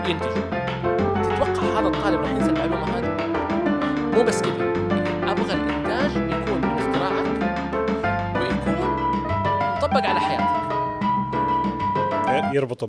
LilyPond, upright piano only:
<<
  \new Staff \with { instrumentName = "Upright piano" } { \time 4/4 \key c \mixolydian \tempo 4 = 192 <f f' f''>8 <a a' c''>4 <f f' f''>4 <a a' c''>4 <fis fis' fis''>8 | <fis fis' fis''>4 <a a' c''>8 <a a' c''>4 <a a' c''>4 <e e' e''>8~ | <e e' e''>8 <g g' bes'>4 <e e' e''>4 <g g' bes'>4 <d d' d''>8 | <d d' d''>4 <f f' a'>8 <f f' a'>4 <f f' a'>4 <d d' d''>8~ |
<d d' d''>8 <f f' g'>4 <d d' d''>4 <f f' g'>4 <e e' e''>8 | <e e' e''>4 <g g' bes'>8 <g g' a'>4 <g g' a'>4 <f f' f''>8~ | <f f' f''>8 <a a' c''>4 <f f' f''>4 <b b' d''>4 <e e' e''>8 | r4. <ees'' e''>8 d''8 f''8 e''8 g''8 |
a''8 g''8 f''8 e''8 ees''4. r8 | r2 c''8 e''8 g''8 f''8 | }
  \new Staff \with { instrumentName = "Upright piano" } { \time 4/4 \key c \mixolydian r1 | r1 | r1 | r1 |
r1 | r1 | r1 | <e a bes d'>4. r2 r8 |
<d ees g a>1 | <e a bes d'>4. r4 <e a bes d'>8 r4 | }
>>